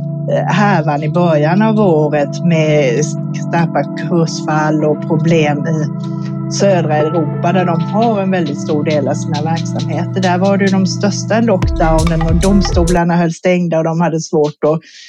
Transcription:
Already playing: ambient pad D3 F3 A3 B3 E4, synth texture E4 E5, felt piano G4
0.08 shaker
0.52 shaker
0.74 shaker
0.82 shaker
0.96 shaker
1.03 ambient pad E3 G3 B3 E4
1.40 shaker
1.62 shaker
1.84 shaker
2.29 shaker
2.51 shaker
2.72 shaker
2.80 ambient pad D4
3.17 shaker
3.39 shaker
3.61 shaker
4.05 shaker
4.27 shaker
4.36 shaker
4.49 shaker
4.56 ambient pad C#3 G3 A3 E4
4.93 shaker
5.15 shaker
5.37 shaker
5.81 shaker
6.04 shaker
6.26 shaker
6.35 ambient pad B3
6.69 shaker
6.91 shaker
7.00 felt piano A4
7.14 shaker
7.58 shaker
7.80 shaker
7.88 shaker
8.02 shaker
8.11 ambient pad B2 F3 A3 D4
8.46 shaker
8.68 shaker
8.90 shaker
9.34 shaker
9.57 shaker
9.79 shaker
10.23 shaker
10.45 shaker
10.67 shaker
11.61 detuned saw bass D1, ambient pad D3 F3 A3 B3 E5, felt piano E4, synth texture E4 E5, kick
11.98 kick, shaker
12.07 cross-stick
12.21 low woodblock
12.29 kick
12.43 shaker
12.50 felt piano F4
12.65 felt piano A4, low woodblock
12.72 kick
12.81 felt piano B4
12.88 shaker

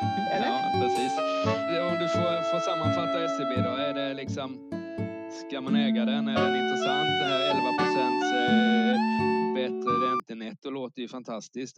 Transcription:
Already playing: steel-string acoustic guitar E4, harmonica G5
0.01 steel-string acoustic guitar A2 C#4
0.74 steel-string acoustic guitar A2 F#4
0.95 steel-string acoustic guitar A4
1.19 harmonica D#5
1.44 steel-string acoustic guitar A2, harmonica A4 C#5 E5
1.89 steel-string acoustic guitar E4
2.14 steel-string acoustic guitar A2 A4
2.84 steel-string acoustic guitar A2 C#4
3.56 steel-string acoustic guitar A2 A4
4.27 steel-string acoustic guitar A2
4.72 steel-string acoustic guitar E4
4.98 steel-string acoustic guitar A2 A4
5.67 steel-string acoustic guitar D3 A3
6.36 steel-string acoustic guitar D3 F#4, harmonica C#5 D#5 F#5
6.82 harmonica F#5
7.08 steel-string acoustic guitar D3
7.31 harmonica E5
7.52 steel-string acoustic guitar D4, harmonica A5
7.78 steel-string acoustic guitar D3 F#4, harmonica D5 F#5 A5
8.22 harmonica F#5
8.47 steel-string acoustic guitar D3 A3
8.93 harmonica A5
9.19 steel-string acoustic guitar D3 F#4
9.88 steel-string acoustic guitar D3, harmonica D6

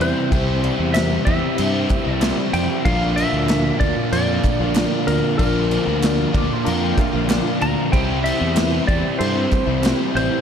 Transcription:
Already playing: overdriven electric guitar C3 E3 G3 C4 E4 G4, tonewheel organ C4 E4 G4 E5
0.00 fingered electric bass E2, overdriven electric guitar C3 G3 C4 E4, reed electric piano E4 G4 C5 D5, electric slide guitar C5, crash
0.14 overdriven electric guitar G3 C4 E4
0.30 fingered electric bass C2, overdriven electric guitar C3 E3 G3 C4 E4, tonewheel organ C4 E4 G4 E5, reed electric piano E4 G4 C5 G5, kick, crash
0.34 overdriven electric guitar G4
0.62 reed electric piano E4 G4 C5 D5, crash
0.77 fingered electric bass E2, overdriven electric guitar G3 C4 E4
0.93 overdriven electric guitar C3 G3 C4, reed electric piano E4 G4 C5 E5, electric slide guitar E5, snare, clap, crash
1.25 fingered electric bass E2, overdriven electric guitar C3 E3 G3 C4 E4 G4, reed electric piano E4 G4 C5 E5, electric slide guitar E5, kick, crash
1.41 muted overdriven electric guitar stroke
1.56 fingered electric bass G2, reed electric piano E4 G4 C5 E5, crash
1.73 overdriven electric guitar G3 C4 E4
1.89 reed electric piano E4 G4 C5 G5, muted overdriven electric guitar stroke, kick, clap, crash
2.04 fingered electric bass C2, overdriven electric guitar G3 C4 E4
2.14 electric slide guitar D5
2.20 overdriven electric guitar C3 G3 C4 E4, reed electric piano E4 G4 C5 E5, snare, clap, crash
2.52 fingered electric bass F2, overdriven electric guitar C3 G3 C4 E4, reed electric piano E4 G4 C5 D5, electric slide guitar G5, crash
2.68 overdriven electric guitar G3 C4 E4
2.84 fingered electric bass A#1, overdriven electric guitar A#2 D3 F3 A#3 D4 F4, tonewheel organ A#3 D4 F4 D5, reed electric piano D4 F4 A#4 D5, electric slide guitar F5, kick, crash
3.16 reed electric piano D4 F4 A#4 F5, electric slide guitar E5, crash
3.32 fingered electric bass D2, overdriven electric guitar F3 A#3 F4
3.47 overdriven electric guitar A#2 D3 F3 A#3 F4, reed electric piano D4 F4 A#4 F5, snare, clap, crash
3.79 fingered electric bass D2, overdriven electric guitar A#2 D3 F3 A#3 D4 F4, reed electric piano D4 F4 A#4 D5, electric slide guitar D5, kick, crash
3.96 muted overdriven electric guitar stroke
4.11 fingered electric bass F2, reed electric piano D4 F4 A#4 D5, electric slide guitar D5, crash
4.27 overdriven electric guitar F3 A#3 F4
4.43 reed electric piano D4 F4 A#4 D5, muted overdriven electric guitar stroke, kick, clap, crash
4.59 fingered electric bass A#1, overdriven electric guitar F3 A#3 F4
4.75 overdriven electric guitar A#2 D3 F3 A#3 F4, reed electric piano D4 F4 A#4 D5, snare, clap, crash
5.07 fingered electric bass D2, overdriven electric guitar D3 F3 A#3 F4, reed electric piano D4 F4 A#4 D5, electric slide guitar A#4, crash
5.23 overdriven electric guitar F3 A#3 F4
5.38 fingered electric bass A#1, overdriven electric guitar A#2 D3 F3 A#3 D4 F4, tonewheel organ A#3 D4 F4 D5, reed electric piano D4 F4 A#4 D5, electric slide guitar A#4, kick, crash
5.71 reed electric piano D4 F4 A#4 C5, crash
5.86 fingered electric bass D2, overdriven electric guitar F3 A#3 F4
6.01 overdriven electric guitar A#2 D3 F3 A#3 F4, reed electric piano D4 F4 A#4 D5, snare, clap, crash
6.33 fingered electric bass D2, overdriven electric guitar A#2 D3 F3 A#3 D4 F4, reed electric piano D4 F4 A#4 D5, lead electric guitar D5, kick, crash
6.50 lead electric guitar C5, muted overdriven electric guitar stroke
6.65 fingered electric bass F2, reed electric piano D4 F4 A#4 F5, lead electric guitar A#4, crash
6.81 overdriven electric guitar F3 A#3 F4, lead electric guitar G4
6.96 reed electric piano D4 F4 A#4 E5, lead electric guitar F4, muted overdriven electric guitar stroke, kick, clap, crash
7.13 fingered electric bass A#1, overdriven electric guitar F3 A#3 F4
7.29 overdriven electric guitar A#2 D3 F3 A#3 F4, reed electric piano D4 F4 A#4 F5, lead electric guitar D4, snare, clap, crash
7.60 fingered electric bass D2, overdriven electric guitar D3 F3 A#3 F4, reed electric piano D4 F4 A#4 F5, electric slide guitar A#5, crash
7.76 overdriven electric guitar F3 A#3 F4
7.92 fingered electric bass C2, overdriven electric guitar C3 E3 G3 C4 E4, tonewheel organ G#3 C#4 F4 C#5, reed electric piano C4 E4 G4 C5, electric slide guitar G5, kick, crash
8.13 tonewheel organ G3 C4 E4 C5
8.23 reed electric piano C4 E4 G4 C5, electric slide guitar E5, crash
8.39 fingered electric bass E2, overdriven electric guitar G3 C4 E4
8.55 overdriven electric guitar C3 G3 C4 E4, reed electric piano C4 E4 G4 B4, snare, clap, crash
8.87 fingered electric bass E2, overdriven electric guitar C3 E3 G3 C4 E4, reed electric piano C4 E4 G4 C5, electric slide guitar D5, kick, crash
9.04 muted overdriven electric guitar stroke
9.18 fingered electric bass G2, reed electric piano C4 E4 G4 A4, electric slide guitar C5, crash
9.34 overdriven electric guitar G3 C4 E4
9.51 reed electric piano C4 E4 G4 C5, muted overdriven electric guitar stroke, kick, clap, crash
9.67 fingered electric bass C2, overdriven electric guitar G3 C4 E4
9.82 overdriven electric guitar C3 G3 C4 E4, reed electric piano C4 E4 G4 C5, clap, crash
9.86 snare
10.14 fingered electric bass A1, overdriven electric guitar C3 G3 C4 E4, reed electric piano C4 E4 G4 D5, electric slide guitar C5, crash
10.30 overdriven electric guitar G3 C4 E4

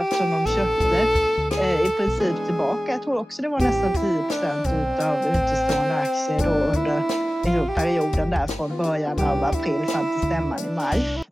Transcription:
Already playing: grand piano E3 G3 B3 D4, tenor saxophone G4
0.11 snare, closed hi-hat
0.45 fingered electric bass A#1, grand piano E3 G3 B3 D4, tenor saxophone A4, closed hi-hat
0.78 fingered electric bass B1, grand piano F3 A3, kick, closed hi-hat
0.82 grand piano B3 D4
1.15 kick, closed hi-hat
1.38 fingered electric bass D2
1.50 tenor saxophone A4, snare, closed hi-hat
1.85 closed hi-hat
2.07 fingered electric bass B1
2.17 grand piano E3 G#3, tenor saxophone G#4
2.22 grand piano B3 C4
2.31 grand piano D4
3.57 fingered electric bass A1, grand piano E3 G3, tenor saxophone G4, kick, closed hi-hat
3.62 grand piano C4 B4
3.94 tenor saxophone E4, kick, closed hi-hat
4.30 tenor saxophone D4, snare, closed hi-hat
4.64 fingered electric bass B1, tenor saxophone C4, kick, closed hi-hat
5.00 closed hi-hat
5.22 closed hi-hat
5.34 fingered electric bass A1, kick, closed hi-hat
5.69 snare, closed hi-hat
6.05 closed hi-hat
6.36 fingered electric bass G1, grand piano F3 A3, kick, closed hi-hat
6.41 grand piano B3 D4, tenor saxophone D4
6.73 tenor saxophone E4, kick, closed hi-hat
7.09 snare, closed hi-hat
7.43 fingered electric bass A1, tenor saxophone F4, closed hi-hat
7.68 tenor saxophone G4
7.77 kick, closed hi-hat
8.01 closed hi-hat
8.13 fingered electric bass G1, kick, closed hi-hat
8.36 kick
8.48 snare, closed hi-hat
8.70 grand piano B3 F4
8.83 grand piano D4 G4, closed hi-hat
9.05 grand piano B3 F4
9.15 fingered electric bass C2, grand piano E3 G3, tenor saxophone G4, kick, closed hi-hat
9.20 grand piano B3 D4
9.52 tenor saxophone E4, kick, closed hi-hat
9.88 snare, closed hi-hat
10.22 fingered electric bass D2, kick, closed hi-hat
10.54 tenor saxophone C#4, closed hi-hat
10.59 tenor saxophone D4
10.80 snare, closed hi-hat
10.92 fingered electric bass C2, kick, closed hi-hat
11.16 tenor saxophone E4

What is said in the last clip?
eftersom de köpte eh, i princip tillbaka. Jag tror också det var nästan 10 procent av utestående aktier då under liksom, perioden där från början av april fram till stämman i maj.